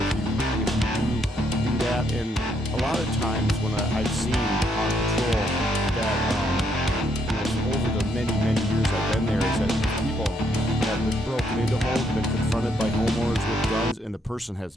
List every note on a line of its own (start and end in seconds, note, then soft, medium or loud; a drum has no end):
0.00 0.10 G2 medium
0.00 0.11 D3 loud
0.00 0.11 G3 loud
0.11 0.23 D1 medium
0.11 0.24 D2 medium
0.11 0.25 A2 medium
0.11 kick medium
0.11 ride medium
0.24 0.37 D1 medium
0.24 0.39 D2 medium
0.24 0.40 A2 medium
0.38 0.52 C2 medium
0.38 0.53 C3 medium
0.38 0.53 G3 medium
0.38 ride medium
0.52 0.65 D1 medium
0.52 0.67 D2 medium
0.52 0.67 A2 medium
0.66 0.80 D1 medium
0.66 0.81 D2 medium
0.66 0.81 A2 medium
0.66 snare loud
0.66 ride medium
0.81 0.94 D1 medium
0.81 0.95 D2 medium
0.81 0.95 A2 loud
0.81 kick loud
0.95 1.22 D1 medium
0.95 1.18 D2 medium
0.95 1.19 A2 medium
0.95 ride medium
1.23 kick loud
1.23 ride medium
1.37 1.50 D1 medium
1.37 1.51 D2 medium
1.37 1.52 A2 medium
1.52 1.65 D1 medium
1.52 1.65 D2 medium
1.52 1.66 A2 medium
1.52 ride medium
1.66 1.79 D1 medium
1.66 1.79 D2 medium
1.66 1.79 A2 medium
1.80 1.93 A1 medium
1.80 1.93 A2 medium
1.80 1.94 E3 medium
1.80 snare loud
1.80 ride medium
1.94 2.20 D1 medium
1.94 2.17 D2 medium
1.94 2.17 A2 medium
2.09 ride medium
2.36 2.49 D1 medium
2.36 2.49 D2 loud
2.36 2.50 A2 loud
2.36 kick medium
2.36 ride medium
2.51 2.77 D1 medium
2.51 2.73 D2 medium
2.51 2.74 A2 medium
2.65 ride medium
2.79 2.92 F1 medium
2.79 2.92 F2 medium
2.79 2.93 C3 loud
2.79 kick loud
2.92 3.06 D1 medium
2.92 3.06 D2 medium
2.92 3.07 A2 medium
2.92 snare loud
2.92 ride loud
3.07 3.20 D1 medium
3.07 3.20 D2 medium
3.07 3.20 A2 medium
3.21 3.35 D1 medium
3.21 3.34 D2 medium
3.21 3.34 A2 medium
3.21 ride medium
3.35 3.49 D1 medium
3.35 3.48 D2 medium
3.35 3.48 A2 medium
3.49 3.76 D1 medium
3.49 3.72 D2 medium
3.49 3.72 A2 medium
3.49 kick medium
3.49 ride loud
3.77 3.91 D1 medium
3.77 3.91 D2 medium
3.77 3.91 A2 medium
3.77 ride medium
3.92 4.05 D1 medium
3.92 4.05 D2 medium
3.92 4.05 A2 medium
4.06 4.19 D1 medium
4.06 4.19 D2 medium
4.06 4.19 A2 medium
4.06 snare loud
4.06 ride medium
4.20 4.33 D1 medium
4.20 4.33 D2 medium
4.20 4.34 A2 medium
4.34 4.60 G1 loud
4.34 4.61 G2 medium
4.34 4.62 D3 loud
4.34 4.62 G3 loud
4.34 kick medium
4.34 ride medium
4.62 5.29 A1 medium
4.62 5.32 A2 medium
4.62 5.32 E3 medium
4.62 5.32 A3 loud
4.62 kick medium
4.62 ride medium
4.90 ride medium
5.18 snare loud
5.18 ride loud
5.32 5.44 D1 medium
5.32 5.46 D2 medium
5.32 5.47 A2 loud
5.32 kick loud
5.45 5.59 F1 medium
5.45 5.61 F2 medium
5.45 ride medium
5.49 5.61 C3 medium
5.59 5.86 G1 loud
5.59 5.89 G2 medium
5.59 5.89 D3 loud
5.64 5.90 G3 loud
5.75 ride medium
5.89 6.01 F1 loud
5.89 6.02 F2 medium
5.89 6.03 C3 medium
5.89 kick loud
6.02 6.29 D1 medium
6.02 6.31 D2 medium
6.02 6.31 A2 medium
6.02 6.31 D3 medium
6.02 ride medium
6.30 6.57 F1 medium
6.30 6.58 F2 medium
6.30 6.59 C3 medium
6.30 6.59 F3 loud
6.30 snare loud
6.30 ride medium
6.59 6.72 G1 medium
6.59 6.73 G2 medium
6.59 6.73 D3 loud
6.59 kick loud
6.59 ride medium
6.73 6.86 F1 medium
6.73 6.87 F2 medium
6.73 6.87 C3 medium
6.87 7.00 D1 medium
6.87 7.01 D2 medium
6.87 7.01 A2 loud
6.87 13.60 D4 medium
6.87 13.60 A4 medium
6.87 10.22 E5 medium
6.87 kick medium
6.87 ride medium
7.01 7.27 D1 medium
7.01 7.25 D2 medium
7.01 7.25 A2 medium
7.16 ride medium
7.30 7.44 F2 medium
7.30 7.44 C3 loud
7.30 kick medium
7.43 7.56 D1 medium
7.43 7.57 D2 medium
7.43 7.57 A2 medium
7.43 snare loud
7.43 ride medium
7.57 7.70 D1 medium
7.57 7.71 D2 medium
7.57 7.72 A2 medium
7.71 7.85 D1 medium
7.71 7.83 D2 medium
7.71 7.84 A2 medium
7.71 ride medium
7.84 7.99 D1 medium
7.84 7.99 D2 medium
7.84 8.00 A2 medium
8.00 8.27 D1 medium
8.00 8.23 D2 medium
8.00 8.23 A2 medium
8.00 kick medium
8.00 ride loud
8.27 8.41 D1 medium
8.27 8.41 D2 medium
8.27 8.42 A2 medium
8.27 ride medium
8.42 8.55 D1 medium
8.42 8.55 D2 medium
8.42 8.56 A2 medium
8.56 8.69 D1 medium
8.56 8.69 D2 medium
8.56 8.70 A2 medium
8.56 snare loud
8.56 ride medium
8.70 8.83 D1 medium
8.70 8.83 D2 medium
8.70 8.84 A2 medium
8.84 9.11 G1 medium
8.84 9.12 G2 medium
8.84 9.12 D3 loud
8.84 9.12 G3 loud
8.84 kick loud
8.84 ride medium
9.13 9.26 D1 medium
9.13 9.26 D2 medium
9.13 9.26 A2 medium
9.13 kick medium
9.13 ride medium
9.27 9.40 D1 medium
9.27 9.40 D2 medium
9.27 9.40 A2 medium
9.40 9.54 C2 medium
9.40 9.54 C3 medium
9.40 9.54 G3 medium
9.40 ride medium
9.55 9.69 D1 medium
9.55 9.68 D2 medium
9.55 9.69 A2 medium
9.69 9.83 D1 medium
9.69 9.81 D2 medium
9.69 9.83 A2 medium
9.69 snare loud
9.69 ride medium
9.82 9.97 D1 medium
9.82 9.95 D2 medium
9.82 9.96 A2 loud
9.82 kick loud
9.97 10.24 D1 medium
9.97 10.20 D2 medium
9.97 10.20 A2 medium
9.97 ride medium
10.25 13.60 F#5 medium
10.25 kick loud
10.25 ride loud
10.39 10.53 D1 medium
10.39 10.52 D2 medium
10.39 10.53 A2 medium
10.53 10.66 D1 medium
10.53 10.66 D2 medium
10.53 10.66 A2 medium
10.53 ride medium
10.67 10.80 D1 medium
10.67 10.81 D2 medium
10.67 10.80 A2 medium
10.81 10.95 A1 medium
10.81 10.95 A2 medium
10.81 10.95 E3 medium
10.81 snare loud
10.81 ride medium
10.95 11.22 D1 medium
10.95 11.18 D2 medium
10.95 11.19 A2 medium
11.12 ride medium
11.39 11.51 D1 medium
11.39 11.52 D2 loud
11.39 11.52 A2 loud
11.39 kick loud
11.39 ride medium
11.52 11.78 D1 medium
11.52 11.76 D2 medium
11.52 11.76 A2 medium
11.67 ride medium
11.81 11.94 F1 loud
11.81 11.94 F2 medium
11.81 11.95 C3 medium
11.81 kick loud
11.95 12.07 D1 medium
11.95 12.09 D2 medium
11.95 12.09 A2 medium
11.95 snare loud
11.95 ride medium
12.08 12.21 D1 medium
12.08 12.23 D2 medium
12.08 12.23 A2 medium
12.23 12.36 D1 medium
12.23 12.36 D2 medium
12.23 12.36 A2 medium
12.23 ride medium
12.37 12.50 D1 medium
12.37 12.51 D2 medium
12.37 12.51 A2 medium
12.51 12.78 D1 medium
12.51 12.74 D2 medium
12.51 12.74 A2 medium
12.51 kick medium
12.51 ride medium
12.79 12.92 D1 medium
12.79 12.92 D2 medium
12.79 12.92 A2 medium
12.79 ride medium
12.92 13.06 D1 medium
12.92 13.05 D2 medium
12.92 13.06 A2 medium
13.06 13.20 D1 medium
13.06 13.20 D2 medium
13.06 13.20 A2 medium
13.06 snare loud
13.06 ride medium
13.21 13.34 D1 medium
13.21 13.35 D2 medium
13.21 13.36 A2 medium
13.35 13.62 G1 loud
13.35 13.63 G2 medium
13.35 13.63 D3 medium
13.35 13.63 G3 loud
13.35 kick loud
13.35 ride medium
13.63 13.92 A1 medium
13.63 13.92 A2 medium
13.63 13.92 E3 loud
13.63 13.92 A3 medium
13.63 13.92 E4 medium
13.63 13.92 B4 medium
13.63 kick medium
13.63 ride medium